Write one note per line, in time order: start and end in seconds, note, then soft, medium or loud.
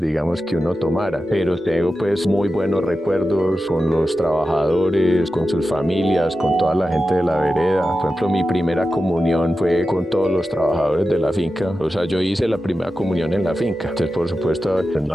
0.21 1.77 A3 soft
0.21 0.34 C#5 medium
0.34 0.56 F#4 soft
0.34 0.61 B4 medium
0.48 0.69 E4 soft
0.61 0.83 F#4 soft
0.61 0.75 A4 medium
0.75 0.96 E4 soft
0.75 1.02 B4 medium
0.88 1.10 F#4 soft
1.02 1.23 E4 soft
1.02 1.28 C#5 medium
1.15 1.36 F#4 soft
1.28 1.49 E4 soft
1.28 1.55 A4 medium
1.42 1.54 F#4 soft
1.55 1.76 E4 soft
1.55 1.68 F#4 medium
1.69 1.82 F#4 soft
1.83 3.35 B3 soft
1.95 2.21 G#4 medium
1.95 2.16 A4 soft
2.09 2.29 E4 soft
2.22 2.47 A4 medium
2.34 2.55 E4 soft
2.48 2.68 A4 soft
2.48 2.73 B4 medium
2.61 2.81 E4 soft
2.73 2.94 A4 soft
2.73 2.87 C#5 medium
2.86 3.07 E4 soft
2.86 3.38 D5 medium
2.99 3.20 A4 soft
3.12 3.33 E4 soft
3.25 3.38 A4 soft
3.39 4.93 D4 soft
3.39 3.52 B4 medium
3.52 3.73 G#4 soft
3.52 3.78 A4 medium
3.65 3.86 F#4 soft
3.80 3.92 G#4 medium
3.92 4.12 F#4 soft
3.92 4.18 A4 medium
4.05 4.26 G#4 soft
4.18 4.39 F#4 soft
4.18 4.44 B4 medium
4.32 4.44 G#4 soft
4.45 4.66 F#4 soft
4.45 4.57 G#4 medium
4.58 4.78 G#4 soft
4.70 5.09 E4 medium
4.70 4.91 F#4 soft
4.84 4.97 G#4 soft
4.97 6.49 A3 soft
5.10 5.36 F#4 medium
5.10 5.30 B4 soft
5.22 5.43 C#4 soft
5.35 5.61 G#4 medium
5.35 5.56 B4 soft
5.49 5.62 A4 soft
5.62 5.75 A4 medium
5.62 5.83 B4 soft
5.75 5.96 C#4 soft
5.75 6.01 E5 medium
5.89 6.09 B4 soft
6.02 6.22 C#4 soft
6.02 6.14 F#5 medium
6.14 6.35 B4 soft
6.14 6.40 E5 medium
6.28 6.48 C#4 soft
6.40 6.53 B4 soft
6.40 6.92 F#5 medium
6.54 8.06 F#3 soft
6.66 6.87 A4 soft
6.79 6.99 C#5 soft
6.92 7.13 A4 soft
6.92 7.31 G#5 medium
7.06 7.26 C#4 soft
7.19 7.39 A4 soft
7.31 7.52 C#5 soft
7.31 7.57 A5 medium
7.45 7.65 A4 soft
7.57 7.78 C#4 soft
7.57 7.83 B5 medium
7.71 7.91 A4 soft
7.83 8.04 C#5 soft
7.83 8.10 A5 medium
7.97 8.10 A4 soft
8.10 9.65 B3 soft
8.10 8.90 F#5 medium
8.24 8.45 A4 soft
8.38 8.58 E4 soft
8.51 8.72 A4 soft
8.64 8.85 E4 soft
8.78 8.98 A4 soft
8.91 9.12 E4 soft
8.91 9.17 E5 medium
9.04 9.24 A4 soft
9.17 9.37 E4 soft
9.17 9.43 D5 medium
9.30 9.51 A4 soft
9.44 9.64 E4 soft
9.57 9.69 A4 soft
9.70 10.74 E4 soft
9.70 9.83 B4 medium
9.83 10.04 A4 soft
9.83 10.10 C#5 medium
9.97 10.18 F#4 soft
10.10 10.31 A4 soft
10.10 10.24 D5 medium
10.24 10.45 F#4 soft
10.24 10.37 C#5 medium
10.38 10.59 A4 soft
10.38 10.51 B4 medium
10.51 10.72 F#4 soft
10.51 10.78 D5 medium
10.64 10.78 A4 soft
10.78 11.05 E4 soft
10.78 11.06 C5 medium
10.92 11.05 G#4 soft
11.06 11.28 E4 soft
11.06 11.19 G#4 medium
11.33 12.98 A3 soft
11.33 11.88 A4 medium
11.48 11.70 B4 soft
11.61 11.84 C#4 soft
11.75 11.98 B4 soft
11.89 12.12 A4 soft
12.04 12.26 B4 soft
12.18 12.40 C#4 soft
12.32 12.54 B4 soft
12.46 12.68 C#4 soft
12.60 12.82 B4 soft
12.74 12.96 C#4 soft
12.88 13.02 B4 soft
13.01 14.59 A3 soft
13.01 14.36 F#4 soft
13.01 13.42 A4 soft
13.01 13.15 C#5 medium
13.15 13.43 B4 medium
13.43 13.57 A4 medium
13.57 13.83 B4 medium
13.85 13.97 C#5 medium
13.98 14.11 B4 medium
14.11 14.37 A4 medium
14.38 14.77 F#4 medium
14.64 14.99 B3 soft
14.64 14.99 E4 soft
14.64 14.99 A4 soft
14.77 14.99 G#4 medium